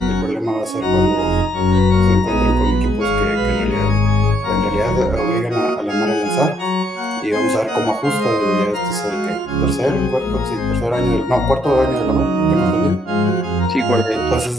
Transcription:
0.00 0.20 F#1 medium
0.00 0.20 F#2 medium
0.00 0.21 A#4 medium
0.00 0.20 F#5 medium
0.09 0.32 C#4 medium
0.45 0.61 D#4 medium
0.64 0.80 C#4 medium
0.82 1.05 F#1 medium
0.82 1.05 F#2 medium
0.82 1.45 D#4 medium
0.82 1.05 F#4 medium
0.82 2.70 A#5 medium
1.17 1.41 F1 medium
1.17 1.41 F2 medium
1.17 1.40 G#4 medium
1.54 2.18 F#1 medium
1.54 2.18 F#2 medium
1.54 1.78 C#4 medium
1.54 1.71 A#4 medium
1.73 1.89 B4 medium
1.90 2.14 A#3 medium
1.90 2.14 C#5 medium
2.27 2.90 B1 medium
2.27 2.90 B2 medium
2.27 2.50 G#3 medium
2.27 2.50 D#5 medium
2.64 2.80 F#3 medium
2.64 2.87 B4 medium
2.83 4.22 G#3 medium
3.00 3.23 G#1 medium
3.00 3.23 G#2 medium
3.00 3.23 C#5 medium
3.00 3.63 F5 medium
3.36 3.52 B1 medium
3.36 3.52 B2 medium
3.36 3.59 B4 medium
3.54 3.70 A#1 medium
3.54 3.70 A#2 medium
3.70 4.33 G#1 medium
3.70 4.33 G#2 medium
3.70 3.87 A#4 medium
3.70 4.95 C#5 medium
3.89 4.05 G#4 medium
4.07 4.30 G#4 medium
4.44 4.60 F#1 medium
4.44 4.60 F#2 medium
4.44 4.67 A#3 medium
4.44 5.06 A#4 medium
4.63 4.78 F1 medium
4.63 4.78 F2 medium
4.81 4.96 D#1 medium
4.81 4.96 D#2 medium
4.81 5.03 F#3 medium
4.98 5.14 C#1 medium
4.98 5.14 C#2 medium
5.15 5.38 F3 medium
5.15 5.38 G#4 medium
5.15 5.38 C#5 medium
5.50 5.73 A#3 medium
5.50 5.73 F#4 medium
5.50 5.74 D#5 medium
5.88 6.11 G#3 medium
5.88 6.50 G#4 medium
5.88 6.04 F5 medium
6.06 6.22 F#5 medium
6.24 6.46 F3 medium
6.24 6.46 G#5 loud
6.59 6.82 F#3 medium
6.59 7.21 C#5 medium
6.59 6.82 A#5 loud
6.96 7.18 A#3 medium
6.96 7.19 F#5 medium
7.32 7.54 C4 medium
7.32 7.54 C5 medium
7.32 7.54 G#5 loud
7.67 7.89 A#3 medium
7.67 7.83 D#5 medium
7.67 7.90 F#5 medium
7.86 8.01 C#5 medium
8.03 8.26 G#3 medium
8.03 8.65 C5 medium
8.03 8.19 F5 medium
8.21 8.37 D#5 loud
8.39 8.62 F#3 medium
8.39 8.62 D#5 loud
8.74 8.97 F3 medium
8.74 8.90 A#4 medium
8.74 9.37 F5 medium
8.92 9.08 G#4 medium
9.09 9.32 G#3 medium
9.09 9.26 F#4 medium
9.29 9.45 F4 medium
9.46 9.69 C#2 medium
9.46 9.70 C#3 medium
9.46 9.70 F3 medium
9.46 10.72 G#4 medium
9.83 10.06 C2 medium
9.83 10.06 C3 medium
9.83 10.06 F#3 medium
10.20 10.42 A#1 medium
10.20 10.42 A#2 medium
10.20 10.36 G#3 medium
10.38 10.53 A#3 medium
10.55 10.78 G#1 medium
10.55 10.78 G#2 medium
10.55 10.78 C4 medium
10.92 11.14 F#1 medium
10.92 11.14 F#2 medium
10.92 11.14 C#4 medium
10.92 11.54 A#4 medium
11.29 11.51 A#1 medium
11.29 11.51 A#2 medium
11.29 11.51 A#3 medium
11.64 11.86 C2 medium
11.64 11.86 C3 medium
11.64 11.79 C4 medium
11.64 12.87 D#4 medium
11.82 11.98 A#3 medium
12.00 12.22 C#2 medium
12.00 12.22 C#3 medium
12.00 12.15 G#3 medium
12.18 12.69 F#3 medium
12.36 12.51 D#2 medium
12.36 12.51 D#3 medium
12.55 12.69 F2 medium
12.55 12.70 F3 medium
12.71 12.94 F#2 loud
12.71 12.93 F#3 medium
13.07 13.29 G#2 medium
13.07 13.41 F3 medium
13.07 13.29 G#3 medium
13.07 13.22 F4 medium
13.25 13.40 F#4 medium
13.43 13.65 F2 medium
13.43 13.65 F3 medium
13.43 13.58 G#4 medium
13.60 13.75 A#4 medium
13.78 14.00 G#2 medium
13.78 14.00 G#3 medium
13.78 14.00 F4 loud
13.78 14.47 F5 medium
14.14 14.37 D#2 medium
14.14 14.36 D#3 medium
14.14 14.37 F#4 medium

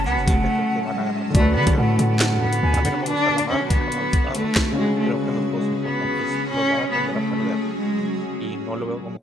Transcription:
0.00 1.33 F#3 medium
0.00 1.33 C#4 medium
0.00 1.33 A5 medium
0.06 0.18 C#2 loud
0.06 0.23 B3 medium
0.06 1.10 F#5 loud
0.17 0.27 F#1 loud
0.28 0.48 F#1 loud
0.28 0.88 A3 medium
0.28 kick loud
0.28 closed hi-hat medium
0.92 1.32 G#3 medium
1.30 4.71 D3 medium
1.30 4.73 D4 medium
1.34 1.58 D2 loud
1.34 4.74 D3 medium
1.34 1.52 A3 loud
1.34 4.74 D4 medium
1.34 6.45 F#4 medium
1.34 4.74 F#4 medium
1.34 4.74 B4 medium
1.34 1.75 D5 loud
1.34 kick loud
1.34 closed hi-hat medium
1.40 4.76 B4 medium
1.56 1.66 D3 loud
1.56 1.73 B3 medium
1.67 1.77 D3 loud
1.67 kick loud
1.67 closed hi-hat medium
1.77 1.98 A2 loud
1.77 2.08 A3 medium
1.77 1.98 F#5 medium
1.99 2.61 A2 loud
1.99 2.60 F#5 medium
1.99 closed hi-hat medium
2.09 2.40 A3 medium
2.20 snare loud
2.20 clap loud
2.20 closed hi-hat medium
2.42 3.02 B3 medium
2.53 closed hi-hat medium
2.63 2.84 D2 loud
2.63 2.84 G#5 medium
2.74 closed hi-hat medium
2.85 3.05 F#5 medium
2.85 closed hi-hat medium
3.06 3.46 D4 loud
3.06 closed hi-hat medium
3.38 closed hi-hat medium
3.49 3.66 C#4 medium
3.70 4.31 B3 medium
3.70 kick medium
3.70 closed hi-hat medium
3.92 closed hi-hat medium
4.13 kick medium
4.13 closed hi-hat medium
4.35 4.75 A3 medium
4.35 closed hi-hat medium
4.55 kick loud
4.55 cross-stick medium
4.55 snare loud
4.55 clap medium
4.55 closed hi-hat medium
4.72 6.43 C#3 medium
4.72 6.44 C#4 medium
4.77 6.47 C#3 medium
4.77 4.95 G#3 loud
4.77 8.17 C#4 medium
4.77 6.46 F#4 medium
4.77 8.17 G#4 medium
4.82 6.48 G#4 medium
4.99 5.16 A3 medium
5.20 5.50 G#3 medium
5.53 5.83 G#3 medium
5.85 6.45 B3 medium
6.49 8.19 F#3 medium
6.49 6.89 C#4 loud
6.49 8.19 F#4 medium
6.92 7.09 B3 medium
7.13 7.74 A3 medium
7.78 8.18 G#3 medium

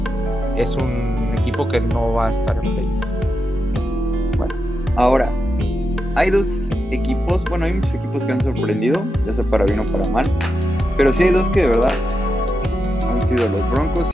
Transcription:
0.00 0.76 E1 loud
0.00 0.69 E3 medium
0.00 0.83 E3 medium
0.00 0.69 G3 medium
0.00 0.79 G3 medium
0.00 0.69 B3 medium
0.00 0.70 C#4 medium
0.00 0.63 A4 medium
0.06 1.20 C#4 medium
0.06 cross-stick loud
0.25 0.41 E5 medium
0.25 0.42 G5 medium
0.42 0.61 C#5 medium
0.42 0.61 E5 medium
0.63 0.98 A4 medium
0.63 0.98 C#5 medium
0.78 1.34 F#1 loud
0.78 2.13 E3 medium
0.78 2.14 F#3 medium
0.78 3.76 F#3 medium
0.78 2.14 A3 medium
0.78 2.15 C#4 medium
0.78 2.15 F#4 medium
0.78 kick loud
1.17 1.37 D4 medium
1.37 1.75 F#2 loud
1.37 3.01 E4 medium
1.37 kick medium
1.54 cross-stick loud
1.74 1.90 A1 medium
1.91 2.46 F#1 loud
1.91 2.27 C#4 medium
1.91 kick medium
2.28 3.84 C#4 medium
2.48 3.19 F#1 loud
2.48 kick loud
2.63 3.65 E3 medium
2.63 3.65 F#3 medium
2.63 3.66 A3 medium
2.63 3.66 C#4 medium
2.63 3.67 A4 medium
3.02 4.13 E4 medium
3.02 cross-stick loud
3.22 3.74 F#1 loud
3.22 kick medium
3.74 4.30 E1 loud
3.74 5.10 E3 medium
3.74 7.26 E3 medium
3.74 5.10 G#3 medium
3.74 5.11 B3 medium
3.74 5.11 D4 medium
3.74 5.11 F4 medium
3.74 kick loud
4.13 5.97 F4 medium
4.33 4.71 E1 loud
4.33 kick medium
4.50 cross-stick loud
4.70 4.86 D1 medium
4.87 5.45 E1 loud
4.87 5.23 D4 medium
4.87 kick medium
5.24 6.80 D4 medium
5.44 5.60 B1 loud
5.59 6.68 E1 loud
5.59 6.61 E3 medium
5.59 6.62 G#3 medium
5.59 6.62 B3 medium
5.59 6.62 D4 medium
5.59 6.63 F4 medium
5.59 kick medium
5.98 6.80 F4 medium
5.98 cross-stick loud
6.70 7.27 A1 loud
6.70 8.06 E3 medium
6.70 8.06 A3 medium
6.70 9.68 A3 medium
6.70 8.07 B3 medium
6.70 8.07 C#4 medium
6.70 8.08 G4 medium
6.70 kick loud
7.09 8.94 G4 medium
7.29 7.81 A1 loud
7.29 kick medium
7.46 cross-stick loud
7.83 8.38 A2 medium
7.83 8.20 C#4 medium
7.83 kick medium
8.20 10.05 C#4 medium
8.40 8.76 A2 loud
8.40 kick loud
8.55 9.57 E3 medium
8.55 9.58 A3 medium
8.55 9.58 B3 medium
8.55 9.59 C#4 medium
8.55 9.59 G4 medium
8.94 10.29 G4 medium
8.94 cross-stick loud
9.14 9.66 A1 loud
9.14 kick medium
9.67 11.02 E3 medium
9.67 12.68 E3 medium
9.67 11.03 G3 medium
9.67 12.62 G3 medium
9.67 11.03 B3 medium
9.67 11.04 C#4 medium
9.67 11.04 F#4 medium
9.67 14.12 E5 medium
9.67 14.12 F#5 medium
9.67 12.62 C#6 medium
9.67 kick loud
9.67 closed hi-hat medium
9.88 closed hi-hat soft
10.04 10.24 D1 medium
10.04 10.26 B3 medium
10.04 closed hi-hat medium
10.24 10.78 E2 loud
10.24 11.89 C#4 medium
10.24 kick medium
10.24 closed hi-hat medium
10.42 clap loud
10.42 closed hi-hat medium
10.62 closed hi-hat soft
10.80 11.51 E1 loud
10.80 11.15 G3 medium
10.80 kick medium
10.80 closed hi-hat medium
10.99 closed hi-hat soft
11.16 12.64 G3 medium
11.16 closed hi-hat medium
11.38 closed hi-hat soft
11.54 12.61 E1 loud
11.54 kick medium
11.54 closed hi-hat soft
11.64 closed hi-hat medium
11.74 11.90 F#4 medium
11.74 11.90 A4 medium
11.74 closed hi-hat medium
11.82 closed hi-hat medium
11.90 13.75 C#4 medium
11.90 12.26 G4 medium
11.90 12.26 B4 medium
11.90 clap loud
11.90 closed hi-hat medium
12.10 closed hi-hat medium
12.27 12.47 A4 medium
12.27 12.46 C#5 medium
12.47 12.83 G4 medium
12.47 12.83 B4 medium
12.47 closed hi-hat medium
12.63 13.19 F#1 loud
12.63 13.98 E3 medium
12.63 13.99 F#3 medium
12.63 14.12 F#3 medium
12.63 13.99 A3 medium
12.63 14.00 C#4 medium
12.63 12.72 F4 medium
12.63 14.12 A4 medium
12.63 14.12 C#6 medium
12.63 kick loud
12.63 closed hi-hat medium
12.72 14.03 F#4 medium
12.84 closed hi-hat soft
13.01 14.12 E4 medium
13.01 closed hi-hat medium
13.21 13.60 F#2 loud
13.21 kick medium
13.21 closed hi-hat medium
13.38 clap loud
13.38 closed hi-hat medium
13.58 13.75 A1 medium
13.58 closed hi-hat soft
13.76 14.12 F#1 loud
13.76 14.12 C#4 medium
13.76 kick medium
13.76 closed hi-hat medium
13.96 closed hi-hat soft

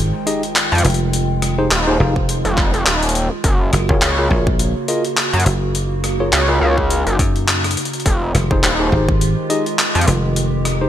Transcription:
0.00 0.12 G#1 medium
0.00 3.40 D#3 medium
0.00 3.40 G#3 medium
0.00 5.71 F4 medium
0.00 3.40 G5 medium
0.00 impact medium
0.27 0.41 D#4 medium
0.27 0.41 G4 medium
0.27 0.41 G#4 medium
0.27 0.41 D#5 loud
0.27 closed hi-hat medium
0.43 closed hi-hat soft
0.56 clap loud
0.56 closed hi-hat medium
0.72 0.83 F2 loud
0.72 closed hi-hat soft
0.75 closed hi-hat soft
0.78 closed hi-hat medium
0.80 closed hi-hat soft
0.85 1.69 F1 loud
0.85 closed hi-hat medium
0.90 closed hi-hat soft
0.94 closed hi-hat soft
1.13 closed hi-hat medium
1.42 cross-stick medium
1.42 closed hi-hat medium
1.58 1.69 D#4 medium
1.58 1.69 G4 medium
1.58 1.69 G#4 medium
1.58 1.69 C5 loud
1.71 1.98 D#1 loud
1.71 clap loud
1.71 closed hi-hat medium
1.87 1.98 D#4 medium
1.87 1.98 G4 medium
1.87 1.98 G#4 medium
1.87 1.98 C5 loud
2.00 2.42 F1 loud
2.00 2.14 D#4 medium
2.00 2.14 G4 medium
2.00 2.14 G#4 medium
2.00 2.14 F5 medium
2.16 kick medium
2.29 closed hi-hat medium
2.45 2.71 F1 loud
2.45 closed hi-hat soft
2.58 kick loud
2.58 clap medium
2.74 2.85 F1 loud
2.74 closed hi-hat soft
2.86 3.29 D#1 loud
2.86 clap loud
2.86 closed hi-hat medium
3.03 closed hi-hat medium
3.09 closed hi-hat medium
3.15 closed hi-hat medium
3.44 3.71 F#1 medium
3.44 8.02 C#3 medium
3.44 8.02 A#3 medium
3.44 8.02 F#4 loud
3.44 kick loud
3.44 closed hi-hat medium
3.73 3.87 F#1 loud
3.73 cross-stick medium
3.73 closed hi-hat medium
3.89 4.00 F#1 loud
3.89 4.08 F4 loud
3.89 4.08 G#4 medium
3.89 4.08 A#4 medium
3.89 4.08 C#5 loud
3.89 kick loud
4.02 4.29 C#2 loud
4.02 clap loud
4.02 closed hi-hat medium
4.18 4.29 F4 medium
4.18 4.29 G#4 medium
4.18 4.29 A#4 medium
4.18 4.29 C#5 medium
4.31 4.73 A#1 loud
4.31 4.45 F4 medium
4.31 4.45 G#4 medium
4.31 4.45 A#4 medium
4.31 4.45 C#5 loud
4.31 kick medium
4.47 kick loud
4.59 closed hi-hat medium
4.88 5.02 F4 loud
4.88 5.02 G#4 medium
4.88 5.02 A#4 medium
4.88 5.02 D#5 loud
4.88 closed hi-hat medium
5.05 closed hi-hat soft
5.17 clap loud
5.17 closed hi-hat medium
5.33 5.44 F#2 loud
5.33 closed hi-hat medium
5.40 closed hi-hat medium
5.46 6.31 F#1 loud
5.46 closed hi-hat medium
5.75 8.03 D#4 medium
5.75 closed hi-hat medium
6.04 cross-stick medium
6.04 closed hi-hat medium
6.20 6.31 F4 medium
6.20 6.31 G#4 medium
6.20 6.31 A#4 medium
6.20 6.31 C#5 medium
6.33 6.59 C#2 loud
6.33 clap loud
6.33 closed hi-hat medium
6.49 6.60 F4 medium
6.49 6.60 G#4 medium
6.49 6.60 A#4 medium
6.49 6.60 C#5 loud
6.61 7.04 C#2 medium
6.61 6.75 F4 medium
6.61 6.75 G#4 medium
6.61 6.75 A#4 medium
6.61 6.75 F5 medium
6.78 kick medium
6.90 closed hi-hat medium
7.07 7.17 F#1 loud
7.07 closed hi-hat soft
7.19 7.75 F#2 loud
7.19 kick loud
7.19 closed hi-hat medium
7.36 closed hi-hat soft
7.48 clap loud
7.48 closed hi-hat medium
7.64 cross-stick medium
7.64 closed hi-hat soft
7.71 closed hi-hat medium
7.77 closed hi-hat medium
7.85 closed hi-hat medium
7.93 closed hi-hat soft
8.00 closed hi-hat soft
8.05 8.33 F1 loud
8.05 10.88 D#3 medium
8.05 10.88 G#3 medium
8.05 10.34 F4 medium
8.05 10.88 G4 loud
8.05 kick loud
8.05 closed hi-hat medium
8.35 8.48 F1 medium
8.35 cross-stick soft
8.35 closed hi-hat medium
8.51 8.61 F1 loud
8.51 8.69 D#4 medium
8.51 8.69 G4 medium
8.51 8.69 G#4 medium
8.51 8.69 C5 loud
8.51 kick loud
8.64 8.90 D#1 loud
8.64 clap loud
8.64 closed hi-hat medium
8.80 8.90 D#4 medium
8.80 8.90 G4 medium
8.80 8.90 G#4 medium
8.80 8.90 C5 medium
8.92 9.35 G#1 loud
8.92 9.06 D#4 medium
8.92 9.06 G4 medium
8.92 9.06 G#4 medium
8.92 9.06 C5 medium
8.92 kick medium
9.09 kick loud
9.21 closed hi-hat medium
9.50 9.64 D#4 medium
9.50 9.64 G4 medium
9.50 9.64 G#4 medium
9.50 9.64 D#5 loud
9.50 closed hi-hat medium
9.66 closed hi-hat soft
9.79 clap loud
9.79 closed hi-hat medium
9.95 10.06 F2 loud
9.95 closed hi-hat soft
10.01 closed hi-hat medium
10.08 10.88 F1 loud
10.08 closed hi-hat medium
10.36 10.88 D#4 medium
10.36 closed hi-hat medium
10.65 cross-stick medium
10.65 closed hi-hat medium
10.81 10.88 D#4 medium
10.81 10.88 G4 medium
10.81 10.88 G#4 medium
10.81 10.88 C5 loud

